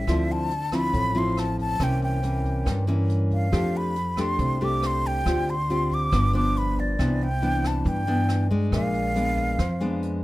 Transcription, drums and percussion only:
0.07 kick, cross-stick, closed hi-hat
0.29 closed hi-hat
0.50 closed hi-hat
0.72 kick, cross-stick, closed hi-hat
0.94 kick, closed hi-hat
1.16 closed hi-hat
1.37 cross-stick, closed hi-hat
1.58 kick, closed hi-hat
1.80 kick, cross-stick, closed hi-hat
2.02 closed hi-hat
2.23 closed hi-hat
2.45 kick, closed hi-hat
2.66 kick, cross-stick, closed hi-hat
2.88 closed hi-hat
3.09 closed hi-hat
3.31 kick, closed hi-hat
3.53 kick, cross-stick, closed hi-hat
3.75 closed hi-hat
3.96 closed hi-hat
4.17 kick, cross-stick, closed hi-hat
4.39 kick, closed hi-hat
4.61 closed hi-hat
4.82 cross-stick, closed hi-hat
5.04 kick, closed hi-hat
5.26 kick, cross-stick, closed hi-hat
5.48 closed hi-hat
5.69 closed hi-hat
5.91 kick, closed hi-hat
6.12 kick, cross-stick, closed hi-hat
6.34 closed hi-hat
6.56 closed hi-hat
6.77 kick, closed hi-hat
6.99 kick, cross-stick, closed hi-hat
7.21 closed hi-hat
7.42 closed hi-hat
7.64 kick, cross-stick, closed hi-hat
7.85 kick, closed hi-hat
8.07 closed hi-hat
8.29 cross-stick, closed hi-hat
8.51 kick, closed hi-hat
8.72 kick, cross-stick, closed hi-hat
8.94 closed hi-hat
9.16 closed hi-hat
9.37 kick, closed hi-hat
9.59 kick, cross-stick, closed hi-hat
9.81 closed hi-hat
10.03 closed hi-hat

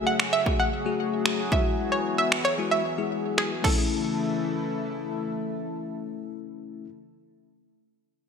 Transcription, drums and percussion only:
0.20 finger snap
0.46 kick
1.26 finger snap
1.52 kick
2.32 finger snap
3.38 finger snap
3.64 kick, crash

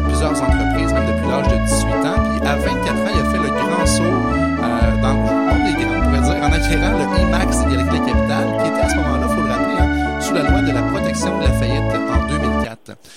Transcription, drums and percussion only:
0.03 snare
0.25 snare
0.38 snare
0.49 kick
0.62 snare
0.75 snare
0.86 snare
0.98 snare
1.23 snare
1.47 kick
1.72 snare
1.94 snare
2.05 snare
2.17 kick
2.30 snare
2.43 snare
2.54 snare
2.66 snare
2.90 snare
3.14 kick
3.38 snare
3.61 snare
3.73 snare
3.84 kick
3.97 snare
4.10 snare
4.21 snare
4.32 snare
4.58 snare
4.82 kick
5.06 snare
5.29 snare
5.51 kick
5.64 snare
5.77 snare
5.89 snare
6.01 snare
6.13 snare
6.26 snare
6.37 snare
6.48 kick
6.60 snare
6.73 snare
6.95 snare
7.07 snare
7.17 kick
7.30 snare
7.42 snare
7.53 snare
7.65 snare
7.90 snare
8.14 kick
8.38 snare
8.61 snare
8.72 snare
8.83 kick
8.95 snare
9.07 snare
9.18 snare
9.31 snare
9.57 snare
9.80 kick
10.05 snare
10.27 snare
10.38 snare
10.49 kick
10.62 snare
10.76 snare
10.86 snare
10.97 snare
11.23 snare
11.45 kick
11.70 snare
11.93 snare
12.05 snare
12.15 kick
12.41 snare
12.52 snare

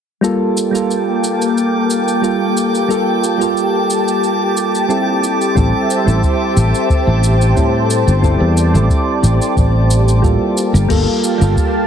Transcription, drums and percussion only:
0.24 cabasa
0.57 cabasa
0.75 cabasa
0.91 cabasa
1.24 cabasa
1.42 cabasa
1.58 cabasa
1.90 cabasa
2.08 cabasa
2.24 cabasa
2.57 cabasa
2.75 cabasa
2.90 cabasa
3.24 cabasa
3.41 cabasa
3.57 cabasa
3.90 cabasa
4.08 cabasa
4.24 cabasa
4.57 cabasa
4.75 cabasa
4.90 cabasa
5.24 cabasa
5.41 cabasa
5.56 kick, cabasa
5.90 cabasa
6.08 cabasa
6.23 kick, cabasa
6.57 cabasa
6.75 cabasa
6.90 kick, cabasa
7.24 cabasa
7.41 cabasa
7.56 kick, cabasa
7.90 cabasa
8.08 cabasa
8.23 kick, cabasa
8.57 cabasa
8.75 cabasa
8.90 kick, cabasa
9.24 cabasa
9.42 cabasa
9.56 kick, cabasa
9.91 cabasa
10.08 cabasa
10.23 kick, cabasa
10.57 cabasa
10.75 cabasa
10.90 kick, crash, cabasa
11.24 cabasa
11.42 cabasa
11.57 kick, cabasa

